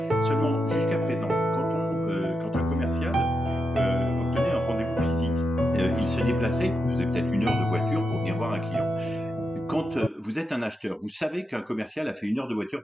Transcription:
0.00 0.12 E3 medium
0.00 0.28 E4 medium
0.00 0.11 B4 medium
0.00 0.11 C#5 loud
0.00 0.12 E5 medium
0.10 1.28 A2 medium
0.10 0.70 A4 medium
0.41 0.89 C#4 medium
0.71 1.20 E3 medium
0.71 1.31 B4 medium
1.02 1.50 E4 medium
1.30 1.80 E3 medium
1.30 2.52 A4 medium
1.63 2.11 E4 medium
1.92 2.41 E3 medium
2.23 2.54 E4 medium
2.54 3.73 E2 medium
2.84 3.33 E4 medium
3.14 3.64 B2 medium
3.14 3.76 G5 loud
3.46 3.95 E4 medium
3.76 4.26 B2 medium
3.76 4.37 E5 loud
4.08 4.56 E4 medium
4.36 4.87 B2 medium
4.36 4.98 C#5 loud
4.67 5.17 E4 medium
4.97 6.18 E2 medium
4.97 5.60 B4 medium
5.29 5.79 B3 medium
5.58 6.09 B2 medium
5.58 6.21 C#5 medium
5.92 6.41 E4 medium
6.21 6.71 B2 medium
6.21 7.48 B4 medium
6.52 7.03 E4 medium
6.84 7.35 B2 soft
7.14 7.48 E4 medium
7.47 8.71 A2 medium
7.47 8.74 F#5 loud
7.80 8.30 E4 medium
8.12 8.62 E3 soft
8.44 8.94 E4 soft
8.74 9.26 E3 medium
8.74 10.03 E5 medium
9.06 9.58 E4 soft
9.38 9.90 E3 soft
9.71 10.07 E4 soft
10.01 10.07 A2 medium
10.01 10.07 C#5 medium

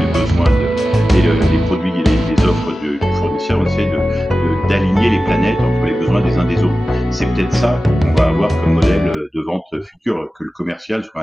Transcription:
0.00 0.14 E2 loud
0.00 0.12 E3 medium
0.00 0.13 E3 medium
0.00 0.14 G#3 medium
0.00 0.16 G#3 medium
0.00 0.13 B3 medium
0.00 0.12 E4 medium
0.00 0.13 F#4 medium
0.00 0.16 F#4 medium
0.00 0.11 G#4 medium
0.00 0.15 G#4 loud
0.00 0.16 B4 medium
0.00 0.11 C#5 loud
0.00 0.15 D5 medium
0.00 0.14 E5 medium
0.13 0.66 A1 loud
0.13 1.06 A2 medium
0.13 0.20 A3 medium
0.13 3.00 A3 medium
0.13 0.83 A3 medium
0.13 3.00 B3 medium
0.13 0.78 B3 medium
0.13 3.00 E4 medium
0.13 0.77 E4 medium
0.13 0.76 A4 medium
0.13 0.65 A4 medium
0.13 0.23 C#5 medium
0.13 0.65 E5 medium
0.13 closed hi-hat medium
0.19 0.68 B3 medium
0.30 floor tom medium
0.46 2.35 B4 medium
0.46 kick loud
0.46 closed hi-hat medium
0.77 1.02 B3 medium
0.77 1.09 B3 soft
0.77 1.10 E4 soft
0.77 1.09 A4 medium
0.77 1.03 A4 medium
0.77 1.03 C#5 medium
0.77 closed hi-hat medium
0.93 1.07 A1 medium
0.93 closed hi-hat medium
1.09 1.36 A1 medium
1.09 1.42 A3 medium
1.09 1.35 B3 medium
1.09 1.42 B3 medium
1.09 1.42 E4 medium
1.09 1.35 A4 medium
1.09 1.41 A4 medium
1.09 1.35 B4 medium
1.09 kick loud
1.09 snare medium
1.09 closed hi-hat medium
1.41 1.68 A1 medium
1.41 1.67 B3 medium
1.41 1.75 E4 medium
1.41 1.67 A4 medium
1.41 1.74 A4 medium
1.41 1.68 E5 medium
1.41 closed hi-hat medium
1.41 floor tom medium
1.45 1.76 B3 soft
2.05 2.28 A1 loud
2.05 2.27 B3 medium
2.05 2.29 B3 medium
2.05 2.29 E4 medium
2.05 2.28 A4 medium
2.05 2.28 E5 medium
2.05 kick loud
2.05 snare loud
2.05 crash medium
2.37 2.60 A1 loud
2.37 2.60 A3 medium
2.37 2.59 B3 medium
2.37 2.61 B3 medium
2.37 2.61 E4 medium
2.37 2.60 A4 medium
2.37 2.61 A4 medium
2.37 kick loud
2.37 snare loud
2.37 crash medium
3.01 3.28 F#1 loud
3.01 3.27 A3 medium
3.01 5.57 A3 medium
3.01 8.13 C#4 medium
3.01 9.15 F#4 medium
3.01 3.28 F#4 medium
3.01 3.63 A4 medium
3.01 3.28 C#5 medium
3.34 3.60 A3 medium
3.34 3.60 F#4 medium
3.34 3.61 C#5 medium
3.50 3.63 F#1 medium
3.65 3.92 F#1 medium
3.65 3.91 A3 medium
3.65 3.92 F#4 medium
3.65 3.92 B4 medium
3.65 4.31 C#5 medium
3.98 4.25 E1 medium
3.98 4.24 A3 medium
3.98 4.24 F#4 medium
3.98 4.25 C#5 medium
4.30 4.57 F#1 loud
4.30 4.56 A3 medium
4.30 4.57 F#4 medium
4.30 4.57 G#4 medium
4.30 4.96 B4 medium
4.63 4.90 F#1 medium
4.63 4.88 A3 medium
4.63 4.89 F#4 medium
4.63 4.89 A4 medium
4.94 5.22 F#1 medium
4.94 5.20 A3 medium
4.94 5.21 F#4 medium
4.94 5.27 A4 medium
4.94 5.21 B4 medium
5.26 5.54 A1 medium
5.26 5.52 A3 medium
5.26 5.53 F#4 medium
5.26 7.17 A4 medium
5.26 5.53 C#5 medium
5.58 5.86 B1 loud
5.58 6.53 B2 soft
5.58 5.84 B3 medium
5.58 9.15 B3 medium
5.58 5.85 F#4 medium
5.58 5.85 C#5 medium
5.91 6.17 B3 medium
5.91 6.18 F#4 medium
5.91 6.18 B4 medium
6.08 6.21 B1 medium
6.24 6.50 B1 medium
6.24 6.49 B3 medium
6.24 6.50 F#4 medium
6.24 6.50 E5 medium
6.56 6.83 A1 medium
6.56 6.81 B3 medium
6.56 6.82 F#4 medium
6.56 6.82 A4 medium
6.88 7.15 B1 loud
6.88 7.13 B3 medium
6.88 7.14 F#4 medium
6.88 7.15 E5 loud
7.20 7.47 B1 medium
7.20 7.46 B3 medium
7.20 7.46 F#4 medium
7.20 7.47 G#4 medium
7.52 7.79 B1 medium
7.52 7.78 B3 medium
7.52 7.78 F#4 medium
7.52 7.79 C#5 medium
7.52 snare soft
7.84 8.12 D2 medium
7.84 8.10 B3 medium
7.84 8.11 F#4 medium
7.84 8.11 E5 medium
7.84 mid tom medium
8.01 floor tom medium
8.16 8.44 E2 loud
8.16 9.10 E3 medium
8.16 9.15 E3 medium
8.16 8.42 G#3 medium
8.16 8.43 F#4 medium
8.16 9.15 G#4 medium
8.16 8.82 B4 medium
8.16 8.43 E5 medium
8.16 kick loud
8.16 closed hi-hat medium
8.49 8.75 G#3 medium
8.49 8.75 F#4 medium
8.49 8.76 C#5 medium
8.49 closed hi-hat medium
8.49 floor tom medium
8.66 8.79 E2 medium
8.81 9.09 E2 medium
8.81 9.07 G#3 medium
8.81 9.07 F#4 medium
8.81 9.12 D5 medium
8.81 9.08 E5 medium
8.81 kick loud
8.81 snare medium
8.81 closed hi-hat medium

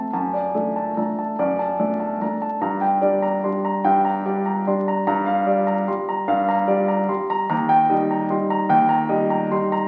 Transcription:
0.00 0.12 A5 soft
0.13 0.54 F#2 medium
0.13 0.46 A5 medium
0.33 0.67 D5 medium
0.55 0.94 A3 soft
0.55 0.94 D4 soft
0.55 0.89 A4 medium
0.76 1.10 A5 medium
0.97 1.35 A3 soft
0.97 1.35 D4 soft
0.97 1.19 A#5 soft
1.19 1.51 A5 medium
1.39 1.78 F#2 medium
1.39 1.71 D5 medium
1.59 1.92 A5 medium
1.79 2.17 A3 medium
1.79 2.17 D4 medium
1.79 2.13 D5 medium
2.00 2.34 A5 medium
2.22 2.58 A3 soft
2.22 2.59 D4 medium
2.22 2.42 A#5 medium
2.42 2.62 A5 medium
2.61 3.00 G2 medium
2.61 2.94 A#5 medium
2.81 3.14 G5 medium
3.02 3.40 G3 medium
3.02 3.40 D4 medium
3.02 3.35 D5 medium
3.22 3.57 A#5 medium
3.44 3.81 G3 medium
3.44 3.82 D4 medium
3.44 3.65 C6 soft
3.65 3.97 A#5 medium
3.84 4.24 G2 medium
3.84 4.17 G5 medium
4.05 4.38 A#5 medium
4.26 4.63 G3 medium
4.26 4.64 D4 medium
4.26 4.59 D5 medium
4.46 4.79 A#5 medium
4.67 5.03 G3 medium
4.67 5.04 D4 medium
4.67 4.88 C6 soft
4.88 5.05 A#5 medium
5.07 5.46 G2 medium
5.07 5.38 A#5 medium
5.26 5.59 F5 medium
5.46 5.84 G3 medium
5.46 5.80 D5 medium
5.67 6.00 A#5 medium
5.88 6.24 G3 medium
5.88 6.09 C6 medium
6.09 6.40 A#5 medium
6.28 6.66 G2 medium
6.28 6.60 F5 medium
6.48 6.80 A#5 medium
6.68 7.05 G3 medium
6.68 7.01 D5 medium
6.88 7.22 A#5 medium
7.09 7.46 G3 medium
7.09 7.30 C6 medium
7.30 7.48 A#5 medium
7.50 7.88 D#2 medium
7.50 7.81 A#5 medium
7.69 8.02 G5 medium
7.90 8.26 G3 medium
7.90 8.27 D#4 medium
7.90 8.22 D#5 medium
8.11 8.43 A#5 medium
8.30 8.65 G3 medium
8.30 8.66 D#4 medium
8.30 8.50 C6 medium
8.50 8.81 A#5 medium
8.69 9.08 D#2 medium
8.69 9.01 G5 medium
8.89 9.22 A#5 medium
9.09 9.48 G3 medium
9.09 9.48 D#4 medium
9.09 9.43 D#5 medium
9.30 9.64 A#5 medium
9.51 9.87 G3 medium
9.51 9.87 D#4 medium
9.51 9.72 C6 medium
9.72 9.87 A#5 medium

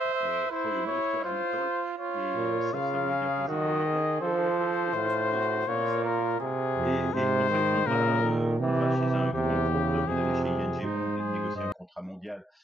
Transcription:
0.00 0.53 C5 medium
0.00 0.14 E5 medium
0.15 0.50 E5 medium
0.51 1.24 E4 medium
0.51 0.86 C5 medium
0.87 1.23 C#5 medium
1.24 1.97 F4 medium
1.24 1.82 C5 medium
1.98 2.69 F4 medium
1.98 2.75 C#5 medium
2.36 2.71 A#2 medium
2.73 3.47 C#3 medium
2.73 3.10 F4 medium
2.73 3.48 F5 medium
3.11 3.50 G#4 medium
3.48 4.20 D#3 medium
3.48 3.85 F#4 medium
3.48 4.20 D#5 medium
3.85 4.24 G#4 medium
4.21 4.96 F3 medium
4.21 4.58 A4 medium
4.21 5.69 C5 medium
4.59 4.94 A4 medium
4.94 5.67 A2 medium
4.94 5.31 F4 medium
5.31 5.67 F#4 medium
5.68 6.39 A#2 medium
5.68 6.39 F4 medium
5.68 6.04 C#5 medium
6.04 6.40 A#4 medium
6.40 7.12 C3 medium
6.40 7.15 G#4 medium
6.77 7.11 F2 medium
7.14 7.85 G#2 medium
7.14 7.49 C3 medium
7.14 7.88 C5 medium
7.50 7.88 D#3 medium
7.86 8.61 A#2 medium
7.86 8.22 C#3 medium
7.86 8.34 A#4 medium
8.23 8.59 D#3 medium
8.60 9.32 C3 medium
8.60 8.96 E3 medium
8.60 9.29 G4 medium
8.97 9.33 E3 medium
9.33 10.06 E2 medium
9.33 9.70 C3 medium
9.33 10.09 G4 medium
9.70 10.07 C#3 medium
10.07 10.80 F2 medium
10.07 10.80 C3 medium
10.07 10.44 G#4 medium
10.45 10.81 G#4 medium
10.81 11.52 G#2 medium
10.81 11.16 D#4 medium
10.81 11.52 C5 medium
11.18 11.55 G#4 medium
11.55 11.72 G2 medium
11.55 11.72 C5 medium
11.55 11.72 D#5 medium

